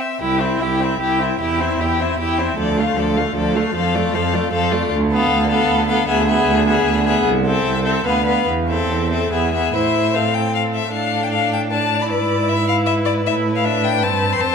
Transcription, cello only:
0.20 0.56 C2 medium
0.61 0.96 C2 medium
1.01 1.36 C2 medium
1.41 1.76 E2 medium
1.80 2.15 E2 medium
2.20 2.54 E2 medium
2.57 2.93 D2 medium
2.97 3.32 D2 medium
3.36 3.71 D2 medium
3.75 4.10 F2 medium
4.15 4.49 F2 medium
4.54 4.87 F2 medium
4.93 5.26 D2 medium
5.31 5.65 D2 medium
5.69 6.04 D2 medium
6.09 6.43 D2 medium
6.48 6.82 D2 medium
6.87 7.21 D2 medium
7.26 7.61 C2 medium
7.66 8.01 C2 medium
8.06 8.43 D2 medium
8.48 8.85 E2 medium
8.89 9.27 E2 medium
9.32 9.69 E2 medium
9.75 10.89 A2 soft
10.92 12.11 A2 soft
12.10 13.26 G#2 soft
13.24 14.04 A2 soft
14.03 14.41 G2 soft
14.41 14.54 F2 medium

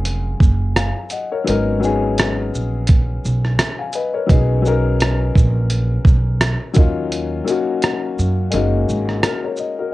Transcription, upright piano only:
0.00 1.44 F#3 medium
0.00 1.49 A#3 medium
0.00 1.47 C#4 medium
0.00 1.49 F4 medium
0.00 1.49 G#4 loud
0.76 1.10 F5 medium
0.76 1.10 G#5 medium
1.11 1.31 D#5 medium
1.11 1.30 F#5 medium
1.32 1.48 A#4 medium
1.32 1.65 C#5 medium
1.44 1.73 F#3 medium
1.44 1.74 B3 medium
1.44 1.75 C#4 medium
1.48 1.75 D#4 medium
1.48 1.76 A#4 medium
1.80 2.87 F#3 medium
1.80 2.88 B3 medium
1.80 2.89 C#4 medium
1.84 2.90 D#4 medium
1.84 2.90 G#4 loud
3.79 3.94 F5 medium
3.79 3.94 G#5 medium
3.95 4.14 B4 medium
3.95 4.13 D#5 medium
4.14 4.48 A#4 medium
4.14 4.47 C#5 medium
4.27 4.56 F#3 medium
4.27 4.56 B3 medium
4.27 4.57 C#4 medium
4.31 4.58 D#4 medium
4.31 4.58 G#4 medium
4.62 5.70 F#3 medium
4.62 5.71 B3 medium
4.62 5.71 C#4 medium
4.66 5.72 D#4 medium
4.66 5.73 A#4 loud
6.74 7.33 F#3 medium
6.74 7.34 A#3 medium
6.74 7.34 C#4 medium
6.78 7.35 D#4 medium
6.78 7.36 F4 loud
7.44 8.52 F#3 medium
7.44 8.50 A#3 medium
7.44 8.52 C#4 medium
7.49 8.53 D#4 medium
7.49 8.54 F#4 loud
8.50 9.38 G#3 medium
8.50 9.39 A#3 medium
8.50 9.39 C#4 medium
8.54 9.40 D#4 medium
8.54 8.90 F#4 medium
9.24 9.43 F#4 medium
9.24 9.43 A#4 medium
9.44 9.59 A#4 medium
9.44 9.59 C#5 medium
9.59 9.78 D#5 medium
9.79 9.94 F#4 medium
9.79 9.94 A#4 medium

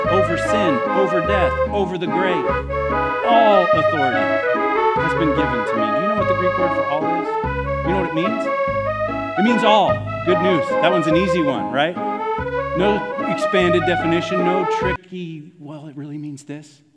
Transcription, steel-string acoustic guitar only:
0.44 0.64 G#3 medium
0.44 0.64 C4 medium
0.44 0.64 D#4 medium
0.44 0.64 G#4 medium
0.84 1.05 G#3 medium
0.84 1.05 C4 medium
0.84 1.05 D#4 medium
0.84 1.05 G#4 medium
1.65 1.87 G#3 medium
1.65 1.87 C4 soft
1.65 1.87 D#4 soft
1.65 1.87 G#4 medium
2.06 2.28 G#3 medium
2.06 2.28 C4 medium
2.06 2.28 D#4 medium
2.06 2.28 G#4 medium
2.89 3.11 C#4 medium
2.89 3.11 D#4 soft
2.89 3.11 E4 medium
2.89 3.11 G#4 medium
3.30 3.52 C#4 medium
3.30 3.52 D#4 medium
3.30 3.52 E4 medium
3.30 3.52 G#4 medium
4.13 4.34 C#4 medium
4.13 4.34 D#4 soft
4.13 4.34 E4 soft
4.13 4.35 G#4 medium
4.54 4.75 C#4 medium
4.54 4.75 D#4 medium
4.54 4.75 E4 medium
4.54 4.75 G#4 medium
5.36 5.56 C#4 medium
5.36 5.56 D#4 soft
5.36 5.57 E4 medium
5.36 5.57 G#4 medium
5.75 5.96 C#4 medium
5.75 5.96 D#4 medium
5.75 5.96 E4 medium
5.75 5.96 G#4 medium
6.57 6.79 C#4 medium
6.57 6.79 D#4 soft
6.57 6.79 E4 medium
6.57 6.79 G#4 medium
7.00 7.22 C#4 medium
7.00 7.22 D#4 medium
7.00 7.22 E4 medium
7.00 7.23 G#4 medium
7.84 8.05 B3 soft
7.84 8.05 C#4 soft
7.84 8.05 E4 soft
7.84 8.05 G#4 medium
8.26 8.46 B3 medium
8.26 8.46 C#4 medium
8.26 8.47 E4 soft
8.26 8.47 G#4 medium
9.08 9.27 B3 medium
9.08 9.28 C#4 soft
9.08 9.28 E4 medium
9.08 9.28 G#4 medium
9.46 9.67 B3 medium
9.46 9.68 C#4 medium
9.46 9.67 E4 medium
9.46 9.67 G#4 medium
10.29 10.49 G#3 medium
10.29 10.49 C4 medium
10.29 10.49 D#4 medium
10.29 10.49 G#4 medium
10.70 10.90 G#3 medium
10.70 10.90 C4 soft
10.70 10.90 D#4 medium
10.70 10.90 G#4 medium
11.54 11.74 G#3 soft
11.54 11.74 C4 soft
11.54 11.74 D#4 soft
11.54 11.74 G#4 medium
11.95 12.16 G#3 medium
11.95 12.16 C4 soft
11.95 12.16 D#4 soft
11.95 12.16 G#4 medium
12.79 12.99 C#4 soft
12.79 12.99 D#4 soft
12.79 12.99 E4 medium
12.79 12.99 G#4 medium
13.18 13.39 C#4 medium
13.18 13.39 D#4 soft
13.18 13.39 E4 medium
13.18 13.40 G#4 medium
13.98 14.20 C#4 medium
13.98 14.20 D#4 soft
13.98 14.20 E4 medium
13.98 14.20 G#4 medium
14.38 14.60 C#4 medium
14.38 14.60 D#4 medium
14.38 14.61 E4 medium
14.38 14.60 G#4 medium

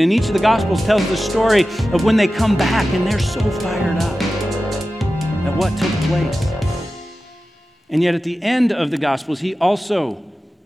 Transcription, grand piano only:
0.18 0.53 G#3 medium
0.18 0.53 G#4 loud
0.58 1.11 G3 medium
0.58 1.11 G4 loud
1.19 1.72 G#3 medium
1.19 1.72 G#4 loud
1.79 2.14 A#3 medium
1.79 2.14 A#4 medium
2.19 3.33 G#3 medium
2.19 3.33 G#4 medium
3.40 3.75 G#3 medium
3.40 3.75 G#4 loud
3.80 4.33 G3 medium
3.80 4.33 G4 loud
4.41 4.94 G#3 medium
4.41 4.94 G#4 loud
5.01 5.36 G3 medium
5.01 5.36 G4 loud
5.41 6.55 F3 medium
5.41 6.55 F4 medium
6.62 6.77 F4 loud

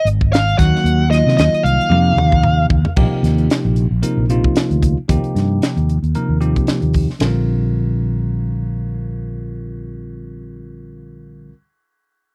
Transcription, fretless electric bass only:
0.05 0.54 G#1 medium
0.60 0.72 D#2 medium
0.84 1.22 D#2 medium
1.26 1.36 C3 medium
1.39 1.51 D#2 medium
1.64 1.77 C2 medium
1.90 2.14 F2 medium
2.16 2.65 D#2 medium
2.70 2.83 D#2 medium
2.97 3.10 A#1 medium
3.12 muted fretless electric bass stroke soft
3.23 3.47 D#2 medium
3.65 3.88 A#1 medium
3.91 4.01 A#1 medium
4.17 4.41 A#1 medium
4.56 muted fretless electric bass stroke soft
4.71 4.94 D2 medium
5.09 5.22 D#2 medium
5.23 muted fretless electric bass stroke soft
5.35 5.59 G2 medium
5.77 6.00 D#2 medium
6.03 6.13 D#2 medium
6.29 6.53 D#2 medium
6.68 muted fretless electric bass stroke soft
6.82 7.06 D#2 medium
7.21 11.51 A#1 medium

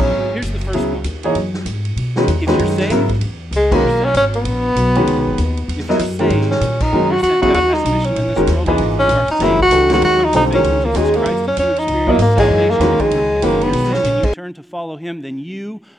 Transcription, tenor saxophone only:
0.00 0.43 C#4 medium
3.56 3.76 G#3 medium
3.74 4.06 A#3 medium
4.05 4.15 C#4 medium
4.16 4.24 C#4 medium
4.35 5.97 B3 loud
6.50 6.83 C#4 medium
6.82 7.13 D#4 medium
7.11 7.22 F#4 medium
7.22 7.40 F#4 medium
7.42 7.53 F#4 medium
7.54 7.75 F#4 medium
7.73 8.06 D#4 medium
8.05 8.66 C#4 medium
8.99 9.27 C#4 loud
9.31 9.44 D#4 medium
9.43 9.60 E4 loud
9.62 9.89 F#4 loud
9.93 10.03 F#4 medium
10.04 10.25 F#4 loud
10.24 10.34 D#4 medium
10.36 10.44 D#4 medium
10.54 10.86 C#4 medium
10.85 10.98 A#3 medium
10.97 11.18 G#3 medium
11.16 11.46 A#3 medium
11.47 11.57 C#4 medium
11.59 11.80 C#4 medium
11.78 12.12 D#4 loud
12.10 12.20 A#3 medium
12.22 12.37 A#3 medium
12.39 12.72 G#3 medium
12.70 13.02 A#3 medium
13.01 13.46 G#3 medium
13.44 13.64 A#3 medium
13.62 13.95 B3 medium
13.93 14.26 C#4 medium
14.24 14.34 G#3 medium

